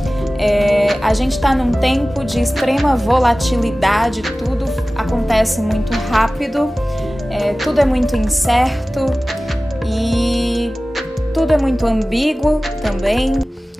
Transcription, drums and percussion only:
0.06 closed hi-hat medium
0.27 closed hi-hat medium
0.48 closed hi-hat medium
0.68 closed hi-hat medium
0.89 clap loud
0.89 closed hi-hat medium
1.10 closed hi-hat medium
1.31 closed hi-hat medium
1.43 cross-stick loud
1.52 closed hi-hat medium
1.73 closed hi-hat medium
1.95 closed hi-hat medium
2.16 closed hi-hat medium
2.36 closed hi-hat medium
2.43 closed hi-hat medium
2.50 closed hi-hat medium
2.57 clap loud
2.57 closed hi-hat medium
2.78 clap medium
2.78 closed hi-hat medium
2.99 closed hi-hat medium
3.10 cross-stick loud
3.20 open hi-hat medium
3.41 closed hi-hat medium
3.62 closed hi-hat medium
3.84 closed hi-hat medium
4.04 closed hi-hat medium
4.25 clap loud
4.25 closed hi-hat medium
4.46 closed hi-hat medium
4.67 closed hi-hat medium
4.78 cross-stick loud
4.88 closed hi-hat medium
5.09 closed hi-hat medium
5.30 closed hi-hat medium
5.52 closed hi-hat medium
5.72 closed hi-hat medium
5.93 clap loud
5.93 closed hi-hat medium
6.00 closed hi-hat medium
6.07 closed hi-hat medium
6.14 clap medium
6.14 closed hi-hat medium
6.21 closed hi-hat medium
6.28 closed hi-hat medium
6.77 closed hi-hat medium
6.98 closed hi-hat medium
7.19 closed hi-hat medium
7.40 closed hi-hat medium
7.61 clap loud
7.61 closed hi-hat medium
7.81 closed hi-hat medium
8.03 closed hi-hat medium
8.14 cross-stick loud
8.24 closed hi-hat medium
8.45 closed hi-hat medium
8.66 closed hi-hat medium
8.87 closed hi-hat medium
9.08 closed hi-hat medium
9.15 closed hi-hat medium
9.22 closed hi-hat medium
9.29 clap loud
9.29 closed hi-hat medium
9.49 clap medium
9.49 closed hi-hat medium
9.71 closed hi-hat medium
9.82 cross-stick loud
9.91 open hi-hat medium
10.13 closed hi-hat medium
10.34 closed hi-hat medium
10.55 closed hi-hat medium
10.75 closed hi-hat medium
10.96 clap loud
10.96 closed hi-hat medium
11.17 closed hi-hat medium
11.38 closed hi-hat medium
11.50 cross-stick loud
11.59 closed hi-hat medium
11.80 closed hi-hat medium
12.02 closed hi-hat medium
12.23 closed hi-hat medium
12.43 closed hi-hat medium
12.64 clap loud
12.64 closed hi-hat medium
12.71 closed hi-hat medium
12.78 closed hi-hat medium
12.85 clap medium
12.85 closed hi-hat medium
12.92 closed hi-hat medium
12.99 closed hi-hat medium
13.06 cross-stick medium
13.06 closed hi-hat soft
13.13 closed hi-hat soft
13.17 cross-stick loud
13.17 closed hi-hat medium
13.27 closed hi-hat medium
13.27 open hi-hat medium
13.34 closed hi-hat medium

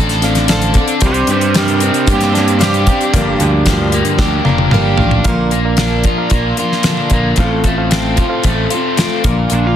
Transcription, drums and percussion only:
0.09 snare soft
0.09 closed hi-hat soft
0.22 snare soft
0.22 closed hi-hat medium
0.35 snare soft
0.35 closed hi-hat medium
0.48 snare loud
0.48 closed hi-hat loud
0.62 closed hi-hat medium
0.74 kick medium
0.74 closed hi-hat medium
0.88 closed hi-hat soft
1.01 kick loud
1.01 closed hi-hat loud
1.14 closed hi-hat medium
1.27 closed hi-hat medium
1.41 closed hi-hat soft
1.54 snare loud
1.54 closed hi-hat loud
1.68 closed hi-hat soft
1.80 closed hi-hat medium
1.94 closed hi-hat soft
2.07 kick loud
2.07 closed hi-hat loud
2.21 snare soft
2.21 closed hi-hat soft
2.35 snare soft
2.35 closed hi-hat medium
2.48 closed hi-hat medium
2.61 snare loud
2.61 closed hi-hat loud
2.74 closed hi-hat soft
2.87 kick medium
2.87 closed hi-hat medium
3.01 closed hi-hat soft
3.14 kick loud
3.14 closed hi-hat loud
3.40 closed hi-hat medium
3.66 kick medium
3.66 snare loud
3.66 closed hi-hat medium
3.92 closed hi-hat medium
4.05 closed hi-hat soft
4.18 kick loud
4.18 snare medium
4.45 high tom medium
4.58 high tom medium
4.71 mid tom loud
4.98 floor tom medium
5.11 floor tom medium
5.24 kick loud
5.24 closed hi-hat medium
5.51 closed hi-hat medium
5.77 snare loud
5.77 closed hi-hat medium
6.04 kick medium
6.04 closed hi-hat medium
6.30 kick loud
6.30 closed hi-hat medium
6.57 closed hi-hat medium
6.72 snare soft
6.83 snare loud
6.83 closed hi-hat medium
7.10 kick medium
7.10 closed hi-hat medium
7.36 kick loud
7.36 closed hi-hat medium
7.64 kick medium
7.64 closed hi-hat medium
7.91 snare loud
7.91 closed hi-hat medium
8.17 kick medium
8.17 closed hi-hat medium
8.44 kick loud
8.44 closed hi-hat medium
8.70 closed hi-hat medium
8.97 snare loud
8.97 closed hi-hat loud
9.24 kick medium
9.24 closed hi-hat medium
9.50 closed hi-hat medium

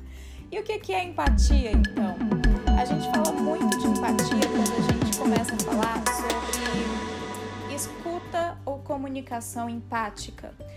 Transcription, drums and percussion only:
1.27 high tom medium
1.27 high woodblock medium
1.50 high tom soft
1.73 high tom medium
1.84 high woodblock medium
1.97 high tom medium
2.20 high tom soft
2.31 mid tom medium
2.44 high tom medium
2.44 high woodblock medium
2.67 high tom medium
2.91 mid tom medium
2.91 high tom soft
3.14 high tom medium
3.14 cabasa soft
3.14 high woodblock medium
3.25 open hi-hat medium
3.38 high tom soft
3.38 cabasa soft
3.61 high tom medium
3.61 cabasa soft
3.72 open hi-hat medium
3.72 high woodblock medium
3.84 high tom medium
3.84 cabasa soft
3.95 open hi-hat soft
4.08 high tom soft
4.08 cabasa soft
4.19 open hi-hat medium
4.19 mid tom loud
4.31 high tom medium
4.31 high woodblock medium
4.42 snare loud
4.55 high tom medium
4.66 open hi-hat loud
4.78 mid tom medium
4.78 high tom soft
4.89 kick loud
4.89 high woodblock medium
5.02 kick medium
5.02 high tom medium
5.13 open hi-hat loud
5.25 high tom medium
5.25 cabasa soft
5.36 kick loud
5.49 high tom soft
5.49 cabasa soft
5.49 high woodblock medium
5.59 open hi-hat medium
5.59 mid tom medium
5.72 high tom medium
5.72 cabasa soft
5.83 kick loud
5.83 open hi-hat soft
5.95 mid tom loud
5.95 high tom medium
5.95 cabasa soft
6.06 open hi-hat loud
6.06 high woodblock medium
6.19 high tom soft
6.30 kick loud
6.30 snare loud
6.30 cabasa soft
6.42 high tom medium
6.53 open hi-hat loud
6.53 cabasa soft
6.66 high tom medium
6.66 high woodblock medium

